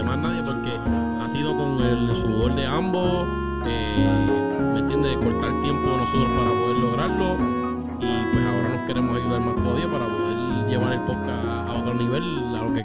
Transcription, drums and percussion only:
0.24 frame drum soft
0.86 frame drum medium
1.17 frame drum soft
2.10 frame drum medium
3.04 frame drum medium
4.28 frame drum medium
5.21 frame drum medium
5.53 frame drum soft
6.46 frame drum medium
6.77 frame drum soft
7.39 frame drum medium
7.70 frame drum soft
8.63 frame drum medium
8.95 frame drum soft
9.57 frame drum medium
10.82 frame drum medium
11.43 frame drum soft
11.74 frame drum medium
12.68 frame drum soft

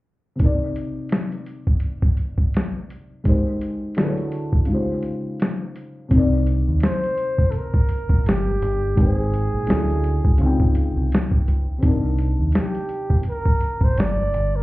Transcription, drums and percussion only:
0.39 kick loud
0.39 closed hi-hat medium
0.76 closed hi-hat medium
1.09 snare loud
1.09 closed hi-hat medium
1.32 closed hi-hat soft
1.46 closed hi-hat medium
1.67 kick medium
1.80 closed hi-hat medium
2.02 kick medium
2.17 closed hi-hat medium
2.38 kick medium
2.54 snare loud
2.54 closed hi-hat medium
2.90 closed hi-hat medium
3.25 kick loud
3.25 closed hi-hat medium
3.61 closed hi-hat medium
3.95 snare loud
3.95 closed hi-hat medium
4.17 closed hi-hat soft
4.32 closed hi-hat medium
4.53 kick medium
4.65 closed hi-hat medium
5.03 closed hi-hat medium
5.40 snare medium
5.40 closed hi-hat medium
5.76 closed hi-hat medium
6.11 kick loud
6.11 closed hi-hat medium
6.47 closed hi-hat medium
6.80 snare loud
6.80 closed hi-hat medium
7.04 closed hi-hat soft
7.18 closed hi-hat medium
7.38 kick medium
7.52 closed hi-hat medium
7.74 kick medium
7.89 closed hi-hat medium
8.09 kick medium
8.26 snare loud
8.26 closed hi-hat medium
8.62 closed hi-hat medium
8.97 kick loud
8.97 closed hi-hat medium
9.34 closed hi-hat medium
9.67 snare loud
9.67 closed hi-hat medium
9.90 closed hi-hat soft
10.04 closed hi-hat medium
10.25 kick medium
10.38 closed hi-hat medium
10.60 kick medium
10.75 closed hi-hat medium
11.12 snare loud
11.12 closed hi-hat medium
11.31 kick medium
11.48 closed hi-hat medium
11.83 kick loud
11.83 closed hi-hat medium
12.18 closed hi-hat medium
12.52 snare loud
12.52 closed hi-hat medium
12.75 closed hi-hat soft
12.89 closed hi-hat medium
13.10 kick medium
13.23 closed hi-hat medium
13.46 kick medium
13.61 closed hi-hat medium
13.81 kick medium
13.98 snare loud
13.98 closed hi-hat loud
14.34 closed hi-hat medium

